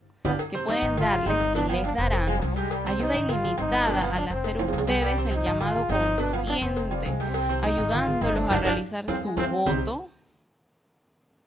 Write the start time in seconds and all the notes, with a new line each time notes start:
0.25 G1 B3 D4 F4 G4, high bongo, low conga, high timbale, maracas
0.39 cowbell, low agogo, maracas
0.54 C3 C4 C5, high conga, maracas
0.68 D#4, cowbell, high conga, low agogo, maracas
0.82 G#1 D#3 D#4 D#5, high conga, low agogo, maracas
0.97 F4, cowbell, high conga, low conga, low agogo, maracas
1.12 G#3 G#4 G#5, high conga, low conga
1.26 G1 C4 D#4 C5 C6, cowbell, high conga, low timbale, low agogo, maracas
1.40 cowbell, high conga, low agogo, maracas
1.55 B2 B3 D4 B4, cowbell, maracas
1.69 F3 B3 F4 F5, low agogo
1.84 D4, cowbell, high conga, low agogo, maracas
1.98 F1 C4 C5 C6, cowbell, high conga, maracas
2.13 cowbell, high conga, low agogo, maracas
2.27 F3 G#3 F4 F5, high conga, low agogo, maracas
2.42 C2 F3, cowbell, high conga, low agogo, maracas
2.56 G3 G#3 G4 G5, cowbell, high conga, low agogo, maracas
2.70 G3, cowbell, high conga, low agogo, maracas
2.85 C3 C4 C5, high conga
2.99 D#4, cowbell, high conga, low agogo, maracas
3.14 G#1 D#3 D#4 D#5, low agogo, maracas
3.29 F4, cowbell, high conga, low conga, low agogo, maracas
3.43 G#3 G#4 G#5, high conga, low conga, maracas
3.58 G1 C4 D#4 C5 C6, cowbell, high conga, low agogo, maracas
3.72 cowbell, low agogo, maracas
3.87 B2 B3 D4 B4, cowbell, high conga, maracas
4.01 F3 B3 F4 F5, high conga, low agogo
4.15 D4, cowbell, high conga, low agogo, maracas
4.30 F1 C4 C5 C6, cowbell, high conga, maracas
4.44 cowbell, high conga, low agogo, maracas
4.59 F3 F4 F5, high timbale, low agogo, maracas
4.68 low timbale
4.73 C2, cowbell, high conga, low agogo, maracas
4.78 low timbale
4.87 G3 G#3 G4 G5, cowbell, high conga, low timbale, low agogo, maracas
5.02 G3, cowbell, high conga, low agogo, maracas
5.17 C3 C4 C5, high conga, maracas
5.31 D#4, cowbell, high conga, low agogo, maracas
5.46 G#1 D#3 D#4 D#5, high conga, low agogo, maracas
5.60 F4, cowbell, high conga, low conga, low agogo, maracas
5.75 G#3 G#4 G#5, high conga, low conga
5.89 G1 C4 D#4 C5 C6, cowbell, high conga, low timbale, low agogo, maracas
6.03 cowbell, low agogo, maracas
6.18 B2 B3 D4 B4, cowbell, maracas
6.32 F3 B3 F4 F5, high conga, low agogo, maracas
6.47 D4, cowbell, high conga, low agogo, maracas
6.62 F1 C4 C5 C6, cowbell, high conga, maracas
6.76 cowbell, high conga, low agogo, maracas
6.90 F3 G3 F4 F5, high conga, low agogo
7.05 C2 G#3, cowbell, high conga, low agogo, maracas
7.20 G3 G4 G5, cowbell, high conga, low agogo, maracas
7.28 C4
7.34 C4, cowbell, high conga, low agogo, maracas
7.49 C3 C4 C5, high conga
7.63 D#4, cowbell, high conga, low agogo, maracas
7.78 G#1 D#3 D#4 D#5, high conga, low agogo, maracas
7.92 F4, cowbell, high conga, low conga, low agogo, maracas
8.07 G#3 G#4 G#5, high conga, low conga
8.21 G1 C4 D#4 C5 C6, cowbell, high conga, low agogo, maracas
8.36 D4, cowbell, high conga, low agogo, maracas
8.50 G1 D4 F4 G4, cowbell, high conga, high timbale, maracas
8.64 G1 D4 F4 G4, cowbell, high conga, high timbale, maracas
9.08 F2 C4 F4 G#4, cowbell, high conga, high timbale, maracas
9.23 G#3
9.37 F2 C4 F4 G#4, cowbell, high conga, high timbale, maracas
9.66 C2 C3 G3 C4 D#4 G4 C5, low bongo, low conga, low timbale, maracas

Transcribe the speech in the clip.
que pueden darles y les darán ayuda ilimitada al hacer ustedes el llamado consciente, ayudándolos a realizar su voto